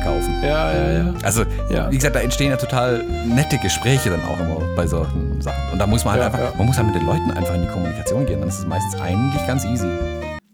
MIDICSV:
0, 0, Header, 1, 4, 480
1, 0, Start_track
1, 0, Tempo, 432277
1, 72, Time_signature, 4, 2, 24, 8
1, 11536, End_track
2, 0, Start_track
2, 0, Title_t, "Violin"
2, 0, Program_c, 0, 40
2, 0, Note_on_c, 0, 79, 109
2, 1509, Note_off_c, 0, 79, 0
2, 2229, Note_on_c, 0, 74, 97
2, 2946, Note_on_c, 0, 77, 89
2, 2963, Note_off_c, 0, 74, 0
2, 3182, Note_off_c, 0, 77, 0
2, 3188, Note_on_c, 0, 77, 91
2, 3414, Note_off_c, 0, 77, 0
2, 3441, Note_on_c, 0, 77, 102
2, 3660, Note_off_c, 0, 77, 0
2, 3671, Note_on_c, 0, 79, 112
2, 4392, Note_on_c, 0, 75, 95
2, 4409, Note_off_c, 0, 79, 0
2, 4874, Note_on_c, 0, 74, 88
2, 4891, Note_off_c, 0, 75, 0
2, 5108, Note_off_c, 0, 74, 0
2, 5115, Note_on_c, 0, 72, 80
2, 5560, Note_off_c, 0, 72, 0
2, 6082, Note_on_c, 0, 77, 99
2, 6803, Note_on_c, 0, 79, 99
2, 6820, Note_off_c, 0, 77, 0
2, 7027, Note_off_c, 0, 79, 0
2, 7034, Note_on_c, 0, 79, 90
2, 7255, Note_off_c, 0, 79, 0
2, 7261, Note_on_c, 0, 79, 100
2, 7514, Note_on_c, 0, 81, 115
2, 7531, Note_off_c, 0, 79, 0
2, 8229, Note_on_c, 0, 77, 93
2, 8246, Note_off_c, 0, 81, 0
2, 8714, Note_on_c, 0, 75, 86
2, 8731, Note_off_c, 0, 77, 0
2, 8951, Note_on_c, 0, 74, 79
2, 8968, Note_off_c, 0, 75, 0
2, 9430, Note_off_c, 0, 74, 0
2, 9674, Note_on_c, 0, 81, 113
2, 9895, Note_off_c, 0, 81, 0
2, 9914, Note_on_c, 0, 79, 111
2, 10624, Note_on_c, 0, 77, 97
2, 10641, Note_off_c, 0, 79, 0
2, 10867, Note_off_c, 0, 77, 0
2, 10871, Note_on_c, 0, 74, 97
2, 11343, Note_on_c, 0, 75, 92
2, 11359, Note_off_c, 0, 74, 0
2, 11536, Note_off_c, 0, 75, 0
2, 11536, End_track
3, 0, Start_track
3, 0, Title_t, "Cuban tres"
3, 0, Program_c, 1, 25
3, 75, Note_on_c, 1, 65, 77
3, 540, Note_off_c, 1, 65, 0
3, 557, Note_on_c, 1, 69, 71
3, 788, Note_off_c, 1, 69, 0
3, 798, Note_on_c, 1, 65, 90
3, 1261, Note_off_c, 1, 65, 0
3, 1278, Note_on_c, 1, 69, 77
3, 1741, Note_off_c, 1, 69, 0
3, 1758, Note_on_c, 1, 74, 74
3, 1988, Note_off_c, 1, 74, 0
3, 2232, Note_on_c, 1, 70, 71
3, 2465, Note_off_c, 1, 70, 0
3, 2475, Note_on_c, 1, 67, 73
3, 2707, Note_off_c, 1, 67, 0
3, 2715, Note_on_c, 1, 62, 83
3, 3179, Note_off_c, 1, 62, 0
3, 3192, Note_on_c, 1, 65, 70
3, 3658, Note_off_c, 1, 65, 0
3, 3673, Note_on_c, 1, 63, 80
3, 3898, Note_off_c, 1, 63, 0
3, 3912, Note_on_c, 1, 63, 72
3, 4377, Note_off_c, 1, 63, 0
3, 4389, Note_on_c, 1, 70, 67
3, 4856, Note_off_c, 1, 70, 0
3, 4871, Note_on_c, 1, 77, 70
3, 5104, Note_off_c, 1, 77, 0
3, 5110, Note_on_c, 1, 72, 71
3, 5576, Note_off_c, 1, 72, 0
3, 5590, Note_on_c, 1, 68, 75
3, 6056, Note_off_c, 1, 68, 0
3, 6072, Note_on_c, 1, 73, 80
3, 6304, Note_off_c, 1, 73, 0
3, 6307, Note_on_c, 1, 68, 72
3, 6541, Note_off_c, 1, 68, 0
3, 6550, Note_on_c, 1, 63, 81
3, 7016, Note_off_c, 1, 63, 0
3, 7032, Note_on_c, 1, 67, 74
3, 7497, Note_off_c, 1, 67, 0
3, 7508, Note_on_c, 1, 65, 78
3, 7736, Note_off_c, 1, 65, 0
3, 7750, Note_on_c, 1, 65, 74
3, 8215, Note_off_c, 1, 65, 0
3, 8231, Note_on_c, 1, 72, 65
3, 8696, Note_off_c, 1, 72, 0
3, 8707, Note_on_c, 1, 77, 72
3, 8941, Note_off_c, 1, 77, 0
3, 8948, Note_on_c, 1, 72, 76
3, 9414, Note_off_c, 1, 72, 0
3, 9429, Note_on_c, 1, 67, 76
3, 9895, Note_off_c, 1, 67, 0
3, 9910, Note_on_c, 1, 70, 76
3, 10139, Note_off_c, 1, 70, 0
3, 10144, Note_on_c, 1, 67, 69
3, 10380, Note_off_c, 1, 67, 0
3, 10386, Note_on_c, 1, 62, 86
3, 10854, Note_off_c, 1, 62, 0
3, 10871, Note_on_c, 1, 65, 73
3, 11336, Note_off_c, 1, 65, 0
3, 11350, Note_on_c, 1, 63, 84
3, 11536, Note_off_c, 1, 63, 0
3, 11536, End_track
4, 0, Start_track
4, 0, Title_t, "Upright bass"
4, 0, Program_c, 2, 32
4, 0, Note_on_c, 2, 29, 91
4, 722, Note_off_c, 2, 29, 0
4, 792, Note_on_c, 2, 36, 97
4, 1239, Note_off_c, 2, 36, 0
4, 1271, Note_on_c, 2, 33, 71
4, 1495, Note_off_c, 2, 33, 0
4, 1512, Note_on_c, 2, 31, 92
4, 2644, Note_off_c, 2, 31, 0
4, 2715, Note_on_c, 2, 34, 86
4, 3389, Note_off_c, 2, 34, 0
4, 3431, Note_on_c, 2, 39, 89
4, 4563, Note_off_c, 2, 39, 0
4, 4630, Note_on_c, 2, 41, 94
4, 5306, Note_off_c, 2, 41, 0
4, 5349, Note_on_c, 2, 37, 90
4, 6481, Note_off_c, 2, 37, 0
4, 6553, Note_on_c, 2, 39, 94
4, 7227, Note_off_c, 2, 39, 0
4, 7271, Note_on_c, 2, 41, 91
4, 8402, Note_off_c, 2, 41, 0
4, 8469, Note_on_c, 2, 45, 92
4, 8916, Note_off_c, 2, 45, 0
4, 8951, Note_on_c, 2, 45, 64
4, 9173, Note_off_c, 2, 45, 0
4, 9190, Note_on_c, 2, 43, 93
4, 10321, Note_off_c, 2, 43, 0
4, 10389, Note_on_c, 2, 41, 92
4, 11065, Note_off_c, 2, 41, 0
4, 11107, Note_on_c, 2, 39, 88
4, 11536, Note_off_c, 2, 39, 0
4, 11536, End_track
0, 0, End_of_file